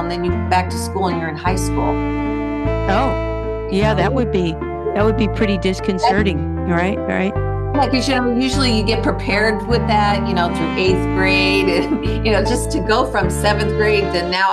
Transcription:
Already playing: A#1 A#2 D4 F4 F5 A#5
0.28 F2 A3 F4
0.68 A#3
1.07 C4 F4
1.46 A1 A3 D4 E4 A4 E5
1.86 A3
2.26 A3
2.65 A1 A3 C#4 E4 A4
3.04 A3
3.43 A3
3.82 D2 D3 D4 F4 A4 F5
4.22 A3
4.61 F4
5.00 A1 A4
5.40 D5
5.79 A4
6.18 E2 E3 E4 G4 C5 G5
6.57 C4
6.97 E4
7.35 G1 G4
7.74 C5 D5
7.94 E5
8.13 G4 G5
8.52 G1 G3 D4 A#5
8.92 G3
9.31 G3
9.70 D2 G3 A3
10.09 G3 A#3
10.48 G3 C4
10.88 A1 A3 D4 F4 A4 F5
11.27 A3
11.67 A3
12.04 A1 A3 E4 C#5 E5
12.45 A3 A5
12.85 A3
13.22 D2 D3 D4 F4 A4 D5
13.63 A3
14.02 D3

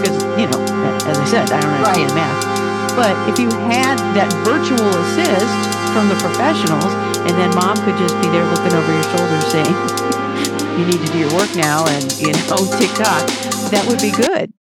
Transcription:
Already playing: G#3 F4 G4 C5
0.05 G#3 C4 F4 G4, closed hi-hat
0.20 closed hi-hat
0.53 closed hi-hat
0.67 closed hi-hat
1.00 closed hi-hat
1.14 closed hi-hat
1.47 closed hi-hat
1.62 closed hi-hat
1.85 closed hi-hat
1.94 closed hi-hat
2.09 closed hi-hat
2.42 closed hi-hat
2.56 closed hi-hat
2.89 closed hi-hat
3.03 closed hi-hat
3.36 closed hi-hat
3.51 closed hi-hat
3.74 closed hi-hat
3.83 G#3 C4 F4 G4 A#4, closed hi-hat
3.98 closed hi-hat
4.31 closed hi-hat
4.45 closed hi-hat
4.78 closed hi-hat
4.92 closed hi-hat
5.25 closed hi-hat
5.40 closed hi-hat
5.63 closed hi-hat
5.72 closed hi-hat
5.87 closed hi-hat
6.20 closed hi-hat
6.34 closed hi-hat
6.67 closed hi-hat
6.81 closed hi-hat
7.14 closed hi-hat
7.29 closed hi-hat
7.52 closed hi-hat
7.61 G#3 C4 F4 G4, closed hi-hat, riser
7.76 closed hi-hat
8.08 closed hi-hat
8.23 closed hi-hat
8.56 closed hi-hat
8.70 closed hi-hat
9.03 closed hi-hat
9.18 closed hi-hat
9.41 closed hi-hat
9.50 closed hi-hat
9.65 closed hi-hat
9.88 closed hi-hat
9.97 closed hi-hat
10.12 closed hi-hat
10.45 closed hi-hat
10.59 closed hi-hat
10.92 closed hi-hat
11.06 closed hi-hat
11.30 closed hi-hat
11.39 G#3 F4 C5 G5, kick, snare, closed hi-hat, riser, maracas
11.54 closed hi-hat
11.63 open hi-hat, high woodblock, maracas
11.78 maracas
11.86 kick, snare, closed hi-hat, maracas
12.01 closed hi-hat, maracas
12.10 open hi-hat, maracas
12.24 high woodblock, maracas
12.33 kick, snare, closed hi-hat, maracas
12.48 kick, closed hi-hat, maracas
12.57 open hi-hat, maracas
12.72 G#3 C4 F4 G4, maracas
12.81 kick, snare, closed hi-hat, maracas
12.95 closed hi-hat, high woodblock, maracas
13.04 G#3 C4 F4 G4, open hi-hat, maracas
13.19 closed hi-hat, maracas
13.28 kick, snare, closed hi-hat, maracas
13.43 closed hi-hat
13.51 open hi-hat, high woodblock, maracas
13.66 kick, maracas
13.75 kick, snare, closed hi-hat, maracas
13.90 closed hi-hat, maracas
13.99 open hi-hat, maracas
14.14 high woodblock, maracas
14.22 kick, snare, closed hi-hat, maracas

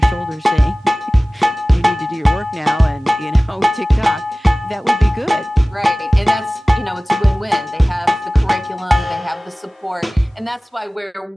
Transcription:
0.03 kick, cross-stick, closed hi-hat, low agogo
0.31 closed hi-hat
0.45 cross-stick, closed hi-hat, low agogo
0.58 kick, closed hi-hat
0.87 cross-stick, closed hi-hat, low agogo
1.01 closed hi-hat
1.14 kick, closed hi-hat
1.42 cross-stick, closed hi-hat, low agogo
1.57 closed hi-hat
1.69 kick, closed hi-hat
1.84 cross-stick, low agogo
1.99 closed hi-hat
2.13 closed hi-hat
2.25 kick, cross-stick, closed hi-hat, low agogo
2.53 closed hi-hat
2.66 cross-stick, closed hi-hat, low agogo
2.79 kick, closed hi-hat
3.06 cross-stick, closed hi-hat, low agogo
3.21 closed hi-hat
3.34 kick, closed hi-hat
3.62 cross-stick, closed hi-hat, low agogo
3.76 closed hi-hat
3.89 kick, closed hi-hat
4.03 cross-stick, low agogo
4.17 closed hi-hat
4.31 closed hi-hat
4.45 kick, cross-stick, closed hi-hat, low agogo
4.73 closed hi-hat
4.87 cross-stick, closed hi-hat, low agogo
5.00 kick, closed hi-hat
5.28 cross-stick, closed hi-hat, low agogo
5.42 closed hi-hat
5.56 kick, closed hi-hat
5.84 cross-stick, closed hi-hat, low agogo
5.99 closed hi-hat
6.12 kick, closed hi-hat
6.27 cross-stick, low agogo
6.41 closed hi-hat
6.55 closed hi-hat
6.68 kick, cross-stick, closed hi-hat, low agogo
6.96 closed hi-hat
7.10 cross-stick, closed hi-hat, low agogo
7.24 kick, closed hi-hat
7.52 cross-stick, closed hi-hat, low agogo
7.67 closed hi-hat
7.80 kick, closed hi-hat
8.07 cross-stick, closed hi-hat, low agogo
8.22 closed hi-hat
8.36 kick, closed hi-hat
8.49 cross-stick, low agogo
8.63 closed hi-hat
8.78 closed hi-hat
8.91 kick, crash, low agogo
10.03 snare
10.17 kick

